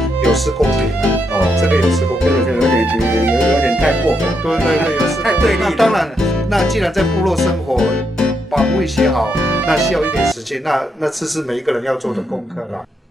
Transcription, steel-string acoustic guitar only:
0.24 C3 E3 A3 E4 G4
0.63 C3 E3 A3 E4 G4
1.03 C3 E3 A3 E4 G4
1.42 F3 C4 E4 A4
1.82 F3 C4 E4 A4
2.21 F3 C4 E4 A4
2.61 F3 C4 E4 A4
3.00 D3 F3 C4 D4 A4
3.40 D3 F3 C4 D4 A4
3.80 D3 F3 C4 D4 A4
4.20 D3 F3 C4 D4 A4
4.60 D3 F3 B3 D4 G4
4.99 D3 F3 B3 D4 G4
5.40 D3 F3 B3 D4 G4
5.79 D3 F3 B3 D4 G4
6.19 E3 G3 C4 E4 A4
6.58 E3 G3 C4 E4 A4
6.97 E3 G3 C4 E4 A4
7.38 E3 G3 C4 E4 A4
7.78 D3 A3 C4 F#4 A4
8.18 D3 A3 C4 F#4 A4
8.57 D3 A3 C4 F#4 A4
8.97 D3 A3 C4 F#4 A4
9.37 D3 F3 B3 D4 G4
9.76 D3 F3 B3 D4 G4
10.16 D3 F3 B3 D4 G4

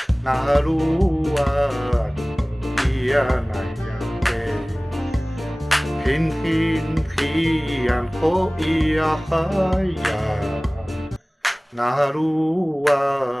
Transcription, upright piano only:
0.33 D4 F4 A#4
0.79 D4 F4 A#4
1.25 D4 F4 A#4
1.71 D4 F4 A#4
2.17 D4 F4 A4
2.63 D4 F4 A4
3.09 D4 F4 A4
3.54 D4 F4 A4
4.00 D4 F4 A#4
4.46 D4 F4 A#4
4.93 D4 F4 A#4
5.38 D4 F4 A#4
5.83 D4 F4 A4
6.29 D4 F4 A4
6.75 D4 F4 A4
7.21 D4 F4 A4
7.66 D4 F4 A#4
8.13 D4 F4 A#4
8.58 D4 F4 A#4
9.03 D4 F4 A#4
9.50 D4 F4 A4
9.95 D4 F4 A4
10.42 D4 F4 A4
10.87 D4 F4 A4

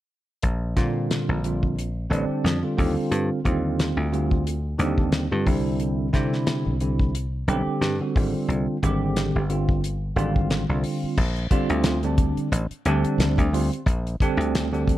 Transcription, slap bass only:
0.43 A#1
0.77 A#2
1.29 A#1
2.11 A1
2.29 muted slap bass stroke
2.44 F2
2.78 D#2
3.11 G2
3.45 D#2
3.97 D2
4.79 D#2
5.32 G2
5.46 C2
6.14 C3
6.67 C2
7.48 B1
7.81 G2
8.16 G#1
8.48 C2
8.83 G#1
9.35 G1
10.16 G#1
10.69 C2
11.04 muted slap bass stroke
11.17 A#1
11.70 D2
12.37 muted slap bass stroke
12.52 A1
12.85 D2
13.04 muted slap bass stroke
13.18 D2
13.38 D2
13.86 A#1
14.37 D2

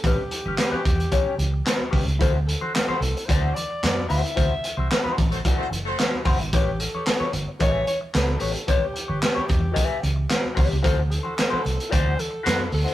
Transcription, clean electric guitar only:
0.05 C#4 G4 B4
0.31 muted clean electric guitar stroke
0.46 C#4 G4 B4
0.72 C#4 G4 B4
0.84 muted clean electric guitar stroke
0.98 muted clean electric guitar stroke
1.11 C#4 G4 C#5
1.37 muted clean electric guitar stroke
1.52 muted clean electric guitar stroke
1.65 muted clean electric guitar stroke
1.78 muted clean electric guitar stroke
1.91 C#4 G4 B4
2.06 muted clean electric guitar stroke
2.19 E4 F#4 C5
2.48 muted clean electric guitar stroke
2.61 E4 F#4 C5
2.88 E4 F#4 C5
3.02 muted clean electric guitar stroke
3.17 muted clean electric guitar stroke
3.28 E4 F#4 D5
3.55 muted clean electric guitar stroke
3.70 muted clean electric guitar stroke
3.83 muted clean electric guitar stroke
3.97 muted clean electric guitar stroke
4.09 E4 F#4 C5
4.24 muted clean electric guitar stroke
4.35 E4 F#4 C5
4.63 muted clean electric guitar stroke
4.77 E4 F#4 C5
4.90 muted clean electric guitar stroke
5.04 E4 F#4 C5
5.18 muted clean electric guitar stroke
5.33 muted clean electric guitar stroke
5.45 E4 F#4 D5
5.72 muted clean electric guitar stroke
5.86 muted clean electric guitar stroke
5.99 muted clean electric guitar stroke
6.13 muted clean electric guitar stroke
6.25 E4 F#4 C5
6.40 muted clean electric guitar stroke
6.53 G4 B4 C#5
6.80 muted clean electric guitar stroke
6.95 G4 B4 C#5
7.06 muted clean electric guitar stroke
7.20 G4 B4 C#5
7.33 muted clean electric guitar stroke
7.48 muted clean electric guitar stroke
7.59 F#4 A#4 E5
7.70 G4 B4
7.87 muted clean electric guitar stroke
8.01 muted clean electric guitar stroke
8.14 muted clean electric guitar stroke
8.28 muted clean electric guitar stroke
8.39 G4 B4 C#5
8.54 muted clean electric guitar stroke
8.67 G4 B4 C#5
8.94 muted clean electric guitar stroke
9.08 G4 B4 C#5
9.20 muted clean electric guitar stroke
9.35 G4 B4 C#5
9.47 muted clean electric guitar stroke
9.61 muted clean electric guitar stroke
9.72 F#4 A#4 D#5
9.83 G4 B4 E5
10.01 muted clean electric guitar stroke
10.16 muted clean electric guitar stroke
10.43 muted clean electric guitar stroke
10.55 G4 B4 C#5
10.70 muted clean electric guitar stroke
10.82 E4 F#4 C5
11.09 muted clean electric guitar stroke
11.23 E4 F#4 C5
11.36 muted clean electric guitar stroke
11.50 E4 F#4 C5
11.64 muted clean electric guitar stroke
11.77 muted clean electric guitar stroke
11.89 E4 F#4 D5
12.16 muted clean electric guitar stroke
12.31 muted clean electric guitar stroke
12.43 E4 F#4 C5
12.70 muted clean electric guitar stroke
12.84 E4 F#4 C5

